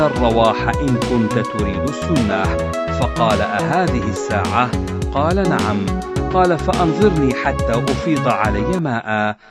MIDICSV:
0, 0, Header, 1, 5, 480
1, 0, Start_track
1, 0, Key_signature, 4, "minor"
1, 0, Tempo, 571429
1, 1336, Time_signature, 4, 2, 24, 8
1, 7382, End_track
2, 0, Start_track
2, 0, Title_t, "Analog synth lead"
2, 0, Program_c, 0, 81
2, 0, Note_on_c, 0, 71, 107
2, 791, Note_off_c, 0, 71, 0
2, 796, Note_on_c, 0, 73, 72
2, 855, Note_on_c, 0, 71, 98
2, 868, Note_off_c, 0, 73, 0
2, 1095, Note_on_c, 0, 73, 103
2, 1107, Note_off_c, 0, 71, 0
2, 1576, Note_on_c, 0, 75, 107
2, 1589, Note_off_c, 0, 73, 0
2, 1816, Note_on_c, 0, 76, 112
2, 1829, Note_off_c, 0, 75, 0
2, 2056, Note_on_c, 0, 73, 105
2, 2069, Note_off_c, 0, 76, 0
2, 2291, Note_off_c, 0, 73, 0
2, 2296, Note_on_c, 0, 76, 107
2, 2536, Note_on_c, 0, 75, 99
2, 2549, Note_off_c, 0, 76, 0
2, 2776, Note_on_c, 0, 73, 100
2, 2789, Note_off_c, 0, 75, 0
2, 3017, Note_on_c, 0, 71, 93
2, 3030, Note_off_c, 0, 73, 0
2, 3257, Note_on_c, 0, 73, 98
2, 3269, Note_off_c, 0, 71, 0
2, 3497, Note_on_c, 0, 68, 91
2, 3509, Note_off_c, 0, 73, 0
2, 3976, Note_off_c, 0, 68, 0
2, 4937, Note_on_c, 0, 66, 88
2, 5657, Note_on_c, 0, 68, 92
2, 5670, Note_off_c, 0, 66, 0
2, 6137, Note_on_c, 0, 73, 105
2, 6150, Note_off_c, 0, 68, 0
2, 6852, Note_off_c, 0, 73, 0
2, 6857, Note_on_c, 0, 73, 93
2, 7080, Note_off_c, 0, 73, 0
2, 7097, Note_on_c, 0, 71, 107
2, 7382, Note_off_c, 0, 71, 0
2, 7382, End_track
3, 0, Start_track
3, 0, Title_t, "FM electric piano"
3, 0, Program_c, 1, 5
3, 136, Note_on_c, 1, 59, 86
3, 136, Note_on_c, 1, 63, 77
3, 136, Note_on_c, 1, 66, 94
3, 627, Note_off_c, 1, 59, 0
3, 627, Note_off_c, 1, 63, 0
3, 627, Note_off_c, 1, 66, 0
3, 735, Note_on_c, 1, 63, 66
3, 735, Note_on_c, 1, 66, 78
3, 736, Note_on_c, 1, 59, 71
3, 1226, Note_off_c, 1, 63, 0
3, 1226, Note_off_c, 1, 66, 0
3, 1227, Note_off_c, 1, 59, 0
3, 1336, Note_on_c, 1, 59, 69
3, 1336, Note_on_c, 1, 64, 63
3, 1336, Note_on_c, 1, 68, 75
3, 1827, Note_off_c, 1, 59, 0
3, 1827, Note_off_c, 1, 64, 0
3, 1827, Note_off_c, 1, 68, 0
3, 1935, Note_on_c, 1, 59, 72
3, 1935, Note_on_c, 1, 64, 65
3, 1936, Note_on_c, 1, 68, 80
3, 2034, Note_off_c, 1, 59, 0
3, 2034, Note_off_c, 1, 64, 0
3, 2034, Note_off_c, 1, 68, 0
3, 2056, Note_on_c, 1, 59, 71
3, 2056, Note_on_c, 1, 64, 66
3, 2056, Note_on_c, 1, 68, 78
3, 2841, Note_off_c, 1, 59, 0
3, 2841, Note_off_c, 1, 64, 0
3, 2841, Note_off_c, 1, 68, 0
3, 3255, Note_on_c, 1, 66, 65
3, 3256, Note_on_c, 1, 61, 71
3, 3256, Note_on_c, 1, 68, 75
3, 3845, Note_off_c, 1, 61, 0
3, 3845, Note_off_c, 1, 66, 0
3, 3845, Note_off_c, 1, 68, 0
3, 3976, Note_on_c, 1, 61, 71
3, 3976, Note_on_c, 1, 66, 62
3, 3976, Note_on_c, 1, 68, 78
3, 4467, Note_off_c, 1, 61, 0
3, 4467, Note_off_c, 1, 66, 0
3, 4467, Note_off_c, 1, 68, 0
3, 4576, Note_on_c, 1, 61, 80
3, 4576, Note_on_c, 1, 66, 73
3, 4576, Note_on_c, 1, 68, 91
3, 5067, Note_off_c, 1, 61, 0
3, 5067, Note_off_c, 1, 66, 0
3, 5067, Note_off_c, 1, 68, 0
3, 5176, Note_on_c, 1, 61, 72
3, 5176, Note_on_c, 1, 64, 62
3, 5176, Note_on_c, 1, 68, 78
3, 5667, Note_off_c, 1, 61, 0
3, 5667, Note_off_c, 1, 64, 0
3, 5667, Note_off_c, 1, 68, 0
3, 5776, Note_on_c, 1, 61, 69
3, 5776, Note_on_c, 1, 64, 64
3, 5776, Note_on_c, 1, 68, 79
3, 5874, Note_off_c, 1, 61, 0
3, 5874, Note_off_c, 1, 64, 0
3, 5874, Note_off_c, 1, 68, 0
3, 5896, Note_on_c, 1, 61, 69
3, 5896, Note_on_c, 1, 64, 66
3, 5896, Note_on_c, 1, 68, 80
3, 6681, Note_off_c, 1, 64, 0
3, 6682, Note_off_c, 1, 61, 0
3, 6682, Note_off_c, 1, 68, 0
3, 7096, Note_on_c, 1, 59, 69
3, 7096, Note_on_c, 1, 63, 64
3, 7096, Note_on_c, 1, 66, 76
3, 7382, Note_off_c, 1, 59, 0
3, 7382, Note_off_c, 1, 63, 0
3, 7382, Note_off_c, 1, 66, 0
3, 7382, End_track
4, 0, Start_track
4, 0, Title_t, "FM bass"
4, 0, Program_c, 2, 39
4, 133, Note_on_c, 2, 35, 100
4, 237, Note_off_c, 2, 35, 0
4, 257, Note_on_c, 2, 35, 100
4, 359, Note_off_c, 2, 35, 0
4, 496, Note_on_c, 2, 35, 99
4, 599, Note_off_c, 2, 35, 0
4, 736, Note_on_c, 2, 47, 89
4, 838, Note_off_c, 2, 47, 0
4, 856, Note_on_c, 2, 35, 106
4, 959, Note_off_c, 2, 35, 0
4, 1096, Note_on_c, 2, 47, 100
4, 1199, Note_off_c, 2, 47, 0
4, 1336, Note_on_c, 2, 40, 99
4, 1439, Note_off_c, 2, 40, 0
4, 1456, Note_on_c, 2, 40, 98
4, 1558, Note_off_c, 2, 40, 0
4, 1696, Note_on_c, 2, 40, 97
4, 1798, Note_off_c, 2, 40, 0
4, 1816, Note_on_c, 2, 40, 106
4, 1918, Note_off_c, 2, 40, 0
4, 2053, Note_on_c, 2, 40, 95
4, 2157, Note_off_c, 2, 40, 0
4, 2176, Note_on_c, 2, 40, 96
4, 2278, Note_off_c, 2, 40, 0
4, 2416, Note_on_c, 2, 40, 101
4, 2518, Note_off_c, 2, 40, 0
4, 2655, Note_on_c, 2, 52, 92
4, 2758, Note_off_c, 2, 52, 0
4, 2775, Note_on_c, 2, 40, 99
4, 2878, Note_off_c, 2, 40, 0
4, 3016, Note_on_c, 2, 52, 98
4, 3118, Note_off_c, 2, 52, 0
4, 3256, Note_on_c, 2, 42, 106
4, 3358, Note_off_c, 2, 42, 0
4, 3375, Note_on_c, 2, 42, 95
4, 3478, Note_off_c, 2, 42, 0
4, 3615, Note_on_c, 2, 42, 90
4, 3718, Note_off_c, 2, 42, 0
4, 3736, Note_on_c, 2, 42, 97
4, 3838, Note_off_c, 2, 42, 0
4, 3973, Note_on_c, 2, 42, 100
4, 4077, Note_off_c, 2, 42, 0
4, 4096, Note_on_c, 2, 42, 101
4, 4198, Note_off_c, 2, 42, 0
4, 4336, Note_on_c, 2, 42, 88
4, 4438, Note_off_c, 2, 42, 0
4, 4576, Note_on_c, 2, 54, 99
4, 4678, Note_off_c, 2, 54, 0
4, 4696, Note_on_c, 2, 42, 101
4, 4798, Note_off_c, 2, 42, 0
4, 4936, Note_on_c, 2, 54, 94
4, 5038, Note_off_c, 2, 54, 0
4, 5177, Note_on_c, 2, 37, 105
4, 5279, Note_off_c, 2, 37, 0
4, 5296, Note_on_c, 2, 37, 93
4, 5398, Note_off_c, 2, 37, 0
4, 5536, Note_on_c, 2, 37, 86
4, 5638, Note_off_c, 2, 37, 0
4, 5656, Note_on_c, 2, 37, 95
4, 5758, Note_off_c, 2, 37, 0
4, 5893, Note_on_c, 2, 37, 98
4, 5997, Note_off_c, 2, 37, 0
4, 6016, Note_on_c, 2, 37, 92
4, 6118, Note_off_c, 2, 37, 0
4, 6256, Note_on_c, 2, 37, 98
4, 6358, Note_off_c, 2, 37, 0
4, 6496, Note_on_c, 2, 49, 89
4, 6598, Note_off_c, 2, 49, 0
4, 6616, Note_on_c, 2, 37, 104
4, 6718, Note_off_c, 2, 37, 0
4, 6856, Note_on_c, 2, 49, 96
4, 6958, Note_off_c, 2, 49, 0
4, 7096, Note_on_c, 2, 35, 103
4, 7199, Note_off_c, 2, 35, 0
4, 7216, Note_on_c, 2, 35, 94
4, 7318, Note_off_c, 2, 35, 0
4, 7382, End_track
5, 0, Start_track
5, 0, Title_t, "Drums"
5, 133, Note_on_c, 9, 36, 93
5, 137, Note_on_c, 9, 42, 72
5, 217, Note_off_c, 9, 36, 0
5, 221, Note_off_c, 9, 42, 0
5, 255, Note_on_c, 9, 42, 47
5, 339, Note_off_c, 9, 42, 0
5, 377, Note_on_c, 9, 42, 66
5, 461, Note_off_c, 9, 42, 0
5, 617, Note_on_c, 9, 42, 69
5, 618, Note_on_c, 9, 36, 89
5, 701, Note_off_c, 9, 42, 0
5, 702, Note_off_c, 9, 36, 0
5, 738, Note_on_c, 9, 42, 60
5, 822, Note_off_c, 9, 42, 0
5, 855, Note_on_c, 9, 42, 69
5, 857, Note_on_c, 9, 38, 112
5, 939, Note_off_c, 9, 42, 0
5, 941, Note_off_c, 9, 38, 0
5, 1099, Note_on_c, 9, 42, 76
5, 1183, Note_off_c, 9, 42, 0
5, 1215, Note_on_c, 9, 42, 44
5, 1299, Note_off_c, 9, 42, 0
5, 1335, Note_on_c, 9, 42, 73
5, 1336, Note_on_c, 9, 36, 111
5, 1419, Note_off_c, 9, 42, 0
5, 1420, Note_off_c, 9, 36, 0
5, 1575, Note_on_c, 9, 42, 68
5, 1659, Note_off_c, 9, 42, 0
5, 1696, Note_on_c, 9, 42, 46
5, 1780, Note_off_c, 9, 42, 0
5, 1816, Note_on_c, 9, 38, 107
5, 1817, Note_on_c, 9, 42, 74
5, 1900, Note_off_c, 9, 38, 0
5, 1901, Note_off_c, 9, 42, 0
5, 2053, Note_on_c, 9, 36, 94
5, 2057, Note_on_c, 9, 42, 72
5, 2137, Note_off_c, 9, 36, 0
5, 2141, Note_off_c, 9, 42, 0
5, 2175, Note_on_c, 9, 42, 48
5, 2259, Note_off_c, 9, 42, 0
5, 2297, Note_on_c, 9, 42, 68
5, 2381, Note_off_c, 9, 42, 0
5, 2537, Note_on_c, 9, 42, 68
5, 2538, Note_on_c, 9, 36, 90
5, 2621, Note_off_c, 9, 42, 0
5, 2622, Note_off_c, 9, 36, 0
5, 2658, Note_on_c, 9, 42, 59
5, 2742, Note_off_c, 9, 42, 0
5, 2775, Note_on_c, 9, 42, 70
5, 2777, Note_on_c, 9, 38, 112
5, 2859, Note_off_c, 9, 42, 0
5, 2861, Note_off_c, 9, 38, 0
5, 3018, Note_on_c, 9, 42, 73
5, 3102, Note_off_c, 9, 42, 0
5, 3135, Note_on_c, 9, 42, 44
5, 3219, Note_off_c, 9, 42, 0
5, 3255, Note_on_c, 9, 42, 74
5, 3256, Note_on_c, 9, 36, 108
5, 3339, Note_off_c, 9, 42, 0
5, 3340, Note_off_c, 9, 36, 0
5, 3495, Note_on_c, 9, 42, 67
5, 3579, Note_off_c, 9, 42, 0
5, 3617, Note_on_c, 9, 42, 47
5, 3701, Note_off_c, 9, 42, 0
5, 3737, Note_on_c, 9, 38, 105
5, 3738, Note_on_c, 9, 42, 72
5, 3821, Note_off_c, 9, 38, 0
5, 3822, Note_off_c, 9, 42, 0
5, 3974, Note_on_c, 9, 36, 90
5, 3977, Note_on_c, 9, 42, 73
5, 4058, Note_off_c, 9, 36, 0
5, 4061, Note_off_c, 9, 42, 0
5, 4095, Note_on_c, 9, 42, 47
5, 4179, Note_off_c, 9, 42, 0
5, 4216, Note_on_c, 9, 36, 101
5, 4218, Note_on_c, 9, 42, 69
5, 4300, Note_off_c, 9, 36, 0
5, 4302, Note_off_c, 9, 42, 0
5, 4458, Note_on_c, 9, 42, 67
5, 4459, Note_on_c, 9, 36, 87
5, 4542, Note_off_c, 9, 42, 0
5, 4543, Note_off_c, 9, 36, 0
5, 4578, Note_on_c, 9, 42, 59
5, 4662, Note_off_c, 9, 42, 0
5, 4696, Note_on_c, 9, 42, 68
5, 4697, Note_on_c, 9, 38, 114
5, 4780, Note_off_c, 9, 42, 0
5, 4781, Note_off_c, 9, 38, 0
5, 4936, Note_on_c, 9, 36, 94
5, 4939, Note_on_c, 9, 42, 76
5, 5020, Note_off_c, 9, 36, 0
5, 5023, Note_off_c, 9, 42, 0
5, 5055, Note_on_c, 9, 42, 42
5, 5139, Note_off_c, 9, 42, 0
5, 5176, Note_on_c, 9, 42, 72
5, 5177, Note_on_c, 9, 36, 111
5, 5260, Note_off_c, 9, 42, 0
5, 5261, Note_off_c, 9, 36, 0
5, 5415, Note_on_c, 9, 42, 68
5, 5499, Note_off_c, 9, 42, 0
5, 5537, Note_on_c, 9, 42, 44
5, 5621, Note_off_c, 9, 42, 0
5, 5656, Note_on_c, 9, 38, 103
5, 5657, Note_on_c, 9, 42, 77
5, 5740, Note_off_c, 9, 38, 0
5, 5741, Note_off_c, 9, 42, 0
5, 5893, Note_on_c, 9, 36, 88
5, 5897, Note_on_c, 9, 42, 73
5, 5977, Note_off_c, 9, 36, 0
5, 5981, Note_off_c, 9, 42, 0
5, 6014, Note_on_c, 9, 42, 46
5, 6098, Note_off_c, 9, 42, 0
5, 6137, Note_on_c, 9, 42, 68
5, 6221, Note_off_c, 9, 42, 0
5, 6377, Note_on_c, 9, 42, 68
5, 6378, Note_on_c, 9, 36, 87
5, 6461, Note_off_c, 9, 42, 0
5, 6462, Note_off_c, 9, 36, 0
5, 6497, Note_on_c, 9, 42, 57
5, 6581, Note_off_c, 9, 42, 0
5, 6615, Note_on_c, 9, 42, 70
5, 6616, Note_on_c, 9, 38, 113
5, 6699, Note_off_c, 9, 42, 0
5, 6700, Note_off_c, 9, 38, 0
5, 6858, Note_on_c, 9, 42, 77
5, 6942, Note_off_c, 9, 42, 0
5, 6975, Note_on_c, 9, 42, 42
5, 7059, Note_off_c, 9, 42, 0
5, 7095, Note_on_c, 9, 42, 72
5, 7096, Note_on_c, 9, 36, 113
5, 7179, Note_off_c, 9, 42, 0
5, 7180, Note_off_c, 9, 36, 0
5, 7335, Note_on_c, 9, 42, 69
5, 7382, Note_off_c, 9, 42, 0
5, 7382, End_track
0, 0, End_of_file